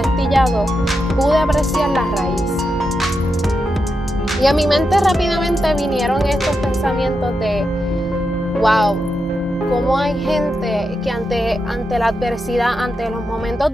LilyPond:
<<
  \new Staff \with { instrumentName = "Synth bell" } { \time 4/4 \key f \minor \tempo 4 = 141 r4 aes''8 des'''8 c'''4 r4 | bes''4 aes''4 bes''8 c'''8 r4 | r1 | r1 |
r1 | r1 | r1 | r1 | }
  \new Staff \with { instrumentName = "Grand piano" } { \time 4/4 \key f \minor bes''8 aes''2~ aes''8 c'''4 | des'''8 c'''4. r8 bes''8 des'''8 r8 | bes'8 aes'2~ aes'8 c''4 | e''8 f''2 des''8 c''4 |
bes'8 aes'2~ aes'8 c''4 | des''8 c''4. r8 aes'8 des''8 r8 | c''2. r4 | r1 | }
  \new Staff \with { instrumentName = "Tine electric piano" } { \time 4/4 \key f \minor <f des' bes'>4. r16 <f des' bes'>8. <f des' bes'>4 <f des' c''>8 | <f des' f'>4. r16 <f des' bes'>8. <f des' bes'>4 <f des' bes'>8 | <aes f' aes'>4. r16 <g f' aes'>8. <f' g' aes'>4 <g f' aes'>8 | <g f' g'>4. r16 <g f' aes'>8. <f' g' aes'>4 <g f' aes'>8 |
<f des' c''>4. r16 <f des' c''>8. <f des' e'>4 <f des' c''>8 | <f des' e'>4. r16 <f des' c''>8. <f des' e'>4 <f des' c''>8 | <f aes g'>1~ | <f aes g'>1 | }
  \new Staff \with { instrumentName = "Pipe organ" } { \time 4/4 \key f \minor <des bes f'>1~ | <des bes f'>1 | <f c' g''>1~ | <f c' g''>1 |
<des f c''>1~ | <des f c''>1 | <f aes g'>1~ | <f aes g'>1 | }
  \new Staff \with { instrumentName = "808-style bass" } { \clef bass \time 4/4 \key f \minor bes,,8 f,16 bes,,4.~ bes,,16 bes,,4. | r1 | f,,8 f,16 f,,4~ f,,16 f,16 f,,16 f,4. | f,,4. r4 f,,8 f,16 c,16 c,8 |
r1 | r1 | r1 | r1 | }
  \new DrumStaff \with { instrumentName = "Drums" } \drummode { \time 4/4 <hh bd>8. bd16 hh8 hh8 <hc hh>8 bd16 hh16 r8 hh32 hh32 hh32 hh32 | hh8 ss8 hh8 hh8 hh8. hh16 hc16 hh8 hh32 hh32 | <hh bd>32 hh8 r32 bd16 hh8 hh8 <hc hh>8 bd16 hh16 r8 hh32 hh32 hh32 hh32 | <hh bd>4 hh8 hh8 hh8 bd16 hh16 hc16 <hh bd>16 bd16 hh16 |
r4 r4 r4 r4 | r4 r4 r4 r4 | r4 r4 r4 r4 | r4 r4 r4 r4 | }
>>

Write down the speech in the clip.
estillado, pude apreciar la raíz. Y a mi mente rápidamente vinieron estos pensamientos de, wow, cómo hay gente que ante, ante la adversidad, ante los momentos